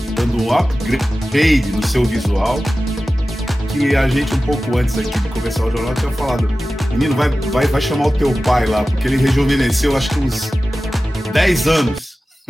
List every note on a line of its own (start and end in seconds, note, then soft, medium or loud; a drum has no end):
0.00 11.98 A3 medium
0.00 5.58 E4 medium
0.00 impact medium
0.08 0.14 A1 medium
0.08 0.14 A3 medium
0.08 cross-stick soft
0.08 closed hi-hat medium
0.18 0.24 A3 medium
0.18 kick loud
0.18 clap loud
0.18 closed hi-hat medium
0.28 0.35 A2 medium
0.28 0.37 A3 medium
0.39 0.45 A2 loud
0.39 0.45 A3 medium
0.39 open hi-hat medium
0.49 0.56 A2 loud
0.49 0.55 A3 medium
0.49 closed hi-hat medium
0.59 0.68 A3 medium
0.59 kick loud
0.59 closed hi-hat medium
0.70 0.76 A1 medium
0.70 0.76 A3 medium
0.70 cross-stick medium
0.80 0.87 A1 loud
0.80 0.86 A3 medium
0.80 0.87 A3 medium
0.80 open hi-hat loud
0.90 0.97 A1 medium
0.90 0.99 A3 medium
0.90 0.97 A3 medium
0.90 closed hi-hat medium
1.01 1.07 A3 medium
1.01 kick loud
1.01 clap loud
1.01 closed hi-hat medium
1.11 1.18 A2 medium
1.11 1.17 A3 medium
1.21 1.28 A2 loud
1.21 1.31 A3 medium
1.21 open hi-hat loud
1.32 1.39 A2 loud
1.32 1.38 A3 medium
1.32 closed hi-hat medium
1.42 1.48 A3 medium
1.42 kick loud
1.42 closed hi-hat medium
1.53 1.59 G1 medium
1.53 1.62 A3 medium
1.63 1.70 G1 loud
1.63 1.69 A3 medium
1.63 open hi-hat loud
1.73 1.80 G1 medium
1.73 1.79 A3 medium
1.73 closed hi-hat medium
1.84 1.93 A3 medium
1.84 kick loud
1.84 cross-stick medium
1.84 clap loud
1.84 closed hi-hat medium
1.94 2.01 C#2 medium
1.94 2.00 A3 medium
2.04 2.11 C#2 loud
2.04 2.10 A3 medium
2.04 open hi-hat loud
2.15 2.21 C#2 loud
2.15 2.24 A3 medium
2.15 2.46 C#4 medium
2.15 closed hi-hat medium
2.25 2.31 A3 medium
2.25 kick loud
2.25 closed hi-hat medium
2.35 2.42 A1 medium
2.35 2.41 A3 medium
2.35 cross-stick soft
2.46 2.52 A1 loud
2.46 2.55 A3 medium
2.46 open hi-hat loud
2.56 2.63 A1 medium
2.56 2.62 A3 medium
2.56 closed hi-hat medium
2.66 2.72 A3 medium
2.66 kick loud
2.66 clap loud
2.66 closed hi-hat medium
2.77 2.83 A1 medium
2.77 2.86 A3 medium
2.87 2.94 A1 loud
2.87 2.93 A3 medium
2.87 open hi-hat medium
2.97 3.04 A1 loud
2.97 3.03 A3 medium
2.97 cross-stick medium
2.97 closed hi-hat medium
3.08 3.17 A3 medium
3.08 kick loud
3.08 closed hi-hat medium
3.18 3.25 A1 medium
3.18 3.24 A3 medium
3.28 3.35 A1 loud
3.28 3.34 A3 medium
3.28 open hi-hat loud
3.39 3.45 A1 medium
3.39 3.48 A3 medium
3.39 closed hi-hat medium
3.49 3.55 A3 medium
3.49 kick loud
3.49 cross-stick soft
3.49 clap loud
3.49 closed hi-hat medium
3.59 3.66 A2 medium
3.59 3.65 A3 medium
3.70 3.76 A2 loud
3.70 3.79 A3 medium
3.70 open hi-hat loud
3.80 3.87 A2 loud
3.80 3.86 A3 medium
3.80 closed hi-hat medium
3.90 3.96 A3 medium
3.90 kick loud
3.90 closed hi-hat medium
4.01 4.08 A1 medium
4.01 4.10 A3 medium
4.11 4.18 A1 loud
4.11 4.17 A3 medium
4.11 4.18 A3 medium
4.11 cross-stick medium
4.11 open hi-hat loud
4.21 4.28 A1 loud
4.21 4.27 A3 medium
4.21 4.28 A3 medium
4.21 clap soft
4.21 closed hi-hat medium
4.32 4.41 A3 medium
4.32 kick loud
4.32 clap loud
4.32 closed hi-hat medium
4.42 4.49 A2 medium
4.42 4.48 A3 medium
4.53 4.59 A2 medium
4.53 4.59 A3 medium
4.53 open hi-hat loud
4.63 4.70 A2 medium
4.63 4.72 A3 medium
4.63 cross-stick soft
4.63 closed hi-hat medium
4.73 4.79 A3 medium
4.73 kick loud
4.73 closed hi-hat medium
4.84 4.90 G1 medium
4.84 4.90 A3 medium
4.94 5.01 G1 loud
4.94 5.03 A3 loud
4.94 open hi-hat loud
5.04 5.11 G1 medium
5.04 5.10 A3 loud
5.04 closed hi-hat medium
5.15 5.24 A3 medium
5.15 kick loud
5.15 clap loud
5.15 closed hi-hat medium
5.25 5.32 A#1 medium
5.25 5.31 A3 medium
5.25 cross-stick medium
5.35 5.42 A#1 loud
5.35 5.41 A3 medium
5.35 open hi-hat loud
5.46 5.52 A#1 loud
5.46 5.49 E4 medium
5.46 closed hi-hat medium
5.56 5.62 A3 medium
5.56 11.98 G4 medium
5.56 kick loud
5.56 cross-stick soft
5.56 closed hi-hat medium
5.66 5.73 A1 medium
5.66 5.75 A3 medium
5.77 5.83 A1 loud
5.77 5.83 A3 medium
5.77 open hi-hat loud
5.87 5.94 A1 medium
5.87 5.93 A3 medium
5.87 closed hi-hat medium
5.97 6.06 A3 medium
5.97 kick loud
5.97 clap loud
5.97 closed hi-hat medium
6.08 6.14 A1 medium
6.08 6.14 A3 medium
6.18 6.25 A1 loud
6.18 6.24 A3 medium
6.18 cross-stick medium
6.18 open hi-hat medium
6.28 6.35 A1 loud
6.28 6.37 A3 medium
6.28 closed hi-hat medium
6.39 6.45 A3 medium
6.39 kick loud
6.39 closed hi-hat medium
6.49 6.56 A1 medium
6.49 6.55 A3 medium
6.59 6.66 A1 loud
6.59 6.68 A3 medium
6.59 open hi-hat loud
6.70 6.76 A1 medium
6.70 6.76 A3 medium
6.70 cross-stick soft
6.70 closed hi-hat medium
6.80 6.86 A3 medium
6.80 kick loud
6.80 clap loud
6.80 closed hi-hat medium
6.90 6.97 A2 medium
6.90 6.99 A3 medium
7.01 7.08 A2 loud
7.01 7.07 A3 medium
7.01 open hi-hat medium
7.11 7.18 A2 medium
7.11 7.17 A3 medium
7.11 closed hi-hat medium
7.22 7.30 A3 medium
7.22 kick loud
7.22 closed hi-hat medium
7.32 7.39 A1 medium
7.32 7.38 A3 medium
7.32 cross-stick medium
7.42 7.49 A1 loud
7.42 7.48 A3 medium
7.42 7.49 A3 medium
7.42 open hi-hat loud
7.53 7.59 A1 medium
7.53 7.62 A3 medium
7.53 7.59 A3 medium
7.53 closed hi-hat medium
7.63 7.69 A3 medium
7.63 kick loud
7.63 clap loud
7.63 closed hi-hat medium
7.73 7.80 A2 medium
7.73 7.79 A3 medium
7.84 7.90 A2 loud
7.84 7.93 A3 medium
7.84 open hi-hat medium
7.94 8.01 A2 loud
7.94 8.00 A3 medium
7.94 closed hi-hat medium
8.04 8.10 A3 medium
8.04 kick loud
8.04 closed hi-hat medium
8.15 8.21 G1 medium
8.15 8.24 A3 medium
8.25 8.32 G1 loud
8.25 8.31 A3 medium
8.25 open hi-hat loud
8.35 8.42 G1 medium
8.35 8.41 A3 medium
8.35 closed hi-hat medium
8.46 8.55 A3 medium
8.46 kick loud
8.46 cross-stick medium
8.46 clap loud
8.46 closed hi-hat medium
8.56 8.63 C#2 medium
8.56 8.62 A3 medium
8.66 8.73 C#2 loud
8.66 8.72 A3 medium
8.66 open hi-hat medium
8.77 8.83 C#2 loud
8.77 8.86 A3 medium
8.77 9.08 C#4 loud
8.77 closed hi-hat medium
8.87 8.93 A3 medium
8.87 kick loud
8.87 closed hi-hat medium
8.97 9.04 A1 medium
8.97 9.03 A3 medium
8.97 cross-stick soft
9.08 9.14 A1 loud
9.08 9.17 A3 medium
9.08 open hi-hat loud
9.18 9.25 A1 medium
9.18 9.24 A3 medium
9.18 closed hi-hat medium
9.28 9.34 A3 medium
9.28 kick loud
9.28 clap loud
9.28 closed hi-hat medium
9.39 9.45 A1 medium
9.39 9.48 A3 medium
9.49 9.56 A1 loud
9.49 9.55 A3 medium
9.49 open hi-hat medium
9.59 9.66 A1 loud
9.59 9.65 A3 medium
9.59 cross-stick medium
9.59 closed hi-hat medium
9.70 9.79 A3 medium
9.70 kick loud
9.70 closed hi-hat medium
9.80 9.87 A1 medium
9.80 9.86 A3 medium
9.90 9.97 A1 loud
9.90 9.96 A3 medium
9.90 open hi-hat loud
10.01 10.08 A1 medium
10.01 10.10 A3 medium
10.01 closed hi-hat medium
10.11 10.17 A3 medium
10.11 kick loud
10.11 cross-stick soft
10.11 clap loud
10.11 closed hi-hat medium
10.21 10.28 A2 medium
10.21 10.28 A3 medium
10.32 10.39 A2 loud
10.32 10.41 A3 medium
10.32 open hi-hat medium
10.42 10.49 A2 loud
10.42 10.48 A3 medium
10.42 closed hi-hat medium
10.53 10.59 A3 medium
10.53 kick loud
10.53 closed hi-hat medium
10.63 10.70 A1 medium
10.63 10.72 A3 medium
10.73 10.80 A1 medium
10.73 10.80 A3 medium
10.73 10.79 A3 medium
10.73 cross-stick medium
10.73 open hi-hat loud
10.84 10.90 A1 medium
10.84 10.90 A3 medium
10.84 closed hi-hat medium
10.94 11.03 A3 medium
10.94 kick loud
10.94 clap loud
10.94 closed hi-hat medium
11.04 11.11 A2 medium
11.04 11.10 A3 medium
11.15 11.21 A2 loud
11.15 11.21 A3 medium
11.15 open hi-hat medium
11.25 11.32 A2 medium
11.25 11.34 A3 medium
11.25 cross-stick soft
11.25 closed hi-hat medium
11.35 11.41 A3 medium
11.35 kick loud
11.35 closed hi-hat medium
11.46 11.52 A#1 medium
11.46 11.52 A3 medium
11.56 11.63 G1 loud
11.56 11.62 A3 loud
11.56 open hi-hat loud
11.66 11.73 G1 medium
11.66 11.72 E4 medium
11.66 closed hi-hat medium
11.77 11.80 G3 medium
11.77 clap loud
11.77 closed hi-hat medium
11.87 11.94 D2 medium
11.87 11.96 A4 medium
11.87 cross-stick medium